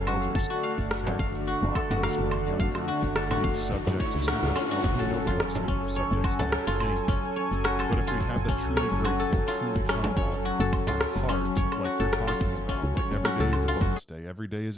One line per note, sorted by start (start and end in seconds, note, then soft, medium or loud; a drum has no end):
0.00 0.29 F#1 medium
0.00 0.31 F#3 medium
0.00 0.32 C#4 medium
0.00 0.32 A4 loud
0.00 0.35 A4 medium
0.00 0.13 F5 medium
0.00 0.31 G#5 medium
0.07 0.50 F#4 medium
0.07 low woodblock medium
0.23 cabasa medium
0.35 0.45 F#1 loud
0.35 4.80 D3 medium
0.35 4.80 A3 medium
0.35 4.80 D4 medium
0.35 4.80 F#4 loud
0.35 1.75 A4 medium
0.35 kick loud
0.35 riser medium
0.35 cabasa soft
0.50 0.69 F#4 medium
0.50 cabasa soft
0.63 1.19 F5 medium
0.78 1.13 F#1 medium
0.78 kick medium
0.78 cabasa medium
0.91 cross-stick medium
0.91 cabasa soft
1.06 frame drum medium
1.06 cabasa soft
1.19 1.55 F#1 medium
1.19 1.53 F5 medium
1.19 kick loud
1.35 cabasa medium
1.47 1.90 F#4 medium
1.47 cabasa medium
1.63 1.71 F#1 loud
1.63 cabasa soft
1.75 3.16 A4 medium
1.75 kick medium
1.75 low woodblock medium
1.90 2.09 F#1 loud
1.90 2.10 F#4 medium
1.90 frame drum medium
1.90 cabasa medium
2.03 2.59 F5 medium
2.03 cross-stick medium
2.03 cabasa medium
2.19 2.53 F#1 medium
2.19 cabasa soft
2.31 low woodblock medium
2.47 cabasa medium
2.60 2.70 F#1 loud
2.60 2.94 F5 medium
2.60 kick loud
2.60 cabasa medium
2.75 cross-stick soft
2.75 cabasa soft
2.75 low woodblock medium
2.88 3.31 F#4 medium
3.03 3.37 F#1 medium
3.03 kick medium
3.03 cabasa medium
3.16 4.99 A4 medium
3.16 cross-stick medium
3.16 cabasa soft
3.31 3.50 F#4 medium
3.31 frame drum medium
3.31 cabasa soft
3.31 low woodblock medium
3.44 3.79 F#1 medium
3.44 4.34 F5 medium
3.44 kick loud
3.60 cabasa medium
3.72 kick medium
3.72 cabasa medium
3.87 3.96 F#2 loud
3.87 frame drum medium
3.87 cabasa soft
4.00 5.91 C#5 medium
4.00 kick loud
4.15 4.33 C#2 medium
4.15 cabasa medium
4.28 4.71 F#4 medium
4.28 cross-stick loud
4.28 cabasa soft
4.43 4.52 C#2 medium
4.43 cabasa soft
4.56 5.68 C#4 medium
4.56 low woodblock medium
4.71 4.84 F#4 medium
4.71 cabasa medium
4.84 4.94 F#1 loud
4.84 13.78 F#3 medium
4.84 14.01 C#4 medium
4.84 5.33 F#4 medium
4.84 13.78 A4 medium
4.84 13.77 G#5 medium
4.84 kick loud
4.84 impact medium
4.84 cabasa soft
4.99 6.39 A4 medium
4.99 cabasa soft
5.27 5.62 F#1 medium
5.27 6.30 F4 medium
5.27 kick medium
5.27 cabasa medium
5.40 cross-stick loud
5.40 cabasa medium
5.55 frame drum medium
5.55 cabasa soft
5.68 6.04 F#1 medium
5.68 7.08 C#4 medium
5.68 kick loud
5.84 cabasa medium
5.96 7.36 C#5 medium
5.96 cabasa medium
6.11 6.41 F#1 loud
6.11 cabasa soft
6.24 6.73 F#4 medium
6.24 kick loud
6.24 low woodblock medium
6.39 6.58 C#2 loud
6.39 7.78 A4 medium
6.39 frame drum medium
6.39 cabasa medium
6.52 cross-stick loud
6.52 cabasa medium
6.67 7.02 F#1 medium
6.67 7.70 F4 loud
6.67 cabasa soft
6.80 low woodblock medium
6.96 cabasa medium
7.08 7.18 F#1 loud
7.08 8.48 C#4 medium
7.08 kick loud
7.08 cabasa medium
7.24 cabasa soft
7.36 8.76 C#5 medium
7.51 7.86 F#1 medium
7.51 cabasa medium
7.64 8.13 F#4 medium
7.64 cross-stick loud
7.64 cabasa medium
7.79 9.19 A4 medium
7.79 cabasa soft
7.79 low woodblock medium
7.92 8.28 F#1 medium
7.92 kick loud
8.07 9.10 F4 loud
8.07 cabasa medium
8.21 kick medium
8.21 cabasa medium
8.36 8.65 F#1 loud
8.36 cabasa soft
8.48 9.89 C#4 medium
8.48 kick loud
8.64 8.82 C#2 loud
8.64 cabasa medium
8.77 10.17 C#5 medium
8.77 cross-stick loud
8.77 cabasa medium
8.92 9.26 F#1 medium
8.92 cabasa soft
9.04 9.54 F#4 medium
9.04 low woodblock medium
9.20 10.60 A4 medium
9.20 cabasa medium
9.33 9.43 F#1 loud
9.33 kick loud
9.33 cabasa medium
9.48 10.51 F4 loud
9.48 cabasa soft
9.75 10.10 F#1 medium
9.75 kick medium
9.75 cabasa medium
9.89 11.28 C#4 medium
9.89 cross-stick loud
9.89 cabasa medium
10.04 frame drum medium
10.04 cabasa soft
10.17 10.52 F#1 medium
10.17 11.56 C#5 medium
10.17 kick loud
10.33 cabasa medium
10.45 10.94 F#4 medium
10.45 cabasa medium
10.60 10.89 F#1 loud
10.60 11.99 A4 medium
10.60 cabasa soft
10.73 kick loud
10.73 low woodblock medium
10.87 11.06 C#2 loud
10.87 11.91 F4 loud
10.87 frame drum medium
10.87 cabasa medium
11.01 cross-stick loud
11.01 cabasa medium
11.16 11.50 F#1 medium
11.16 cabasa soft
11.29 12.68 C#4 medium
11.29 low woodblock medium
11.45 cabasa medium
11.57 11.67 F#1 loud
11.57 12.96 C#5 medium
11.57 kick loud
11.57 cabasa medium
11.72 cross-stick soft
11.72 cabasa soft
11.72 low woodblock medium
11.85 12.34 F#4 medium
12.00 12.34 F#1 medium
12.00 13.40 A4 medium
12.00 cabasa medium
12.13 cross-stick loud
12.13 cabasa medium
12.28 13.31 F4 loud
12.28 cabasa soft
12.28 low woodblock medium
12.41 12.76 F#1 medium
12.41 kick loud
12.56 cabasa medium
12.69 14.01 C#4 medium
12.69 kick medium
12.69 cabasa medium
12.83 12.93 C#2 loud
12.83 cabasa soft
12.97 14.01 C#5 medium
12.97 kick loud
13.12 13.21 F#1 medium
13.12 cabasa medium
13.25 13.74 F#4 medium
13.25 cross-stick loud
13.25 cabasa medium
13.40 13.74 C#2 loud
13.40 14.01 A4 medium
13.40 cabasa soft
13.53 low woodblock medium
13.68 13.87 F4 medium
13.68 cabasa medium
13.81 13.91 F#1 loud
13.81 14.01 C#3 medium
13.81 14.01 F#3 loud
13.81 14.01 G#3 medium
13.81 14.01 F#4 medium
13.81 kick loud
13.81 cabasa medium
13.96 14.01 G#4 medium
13.96 cabasa soft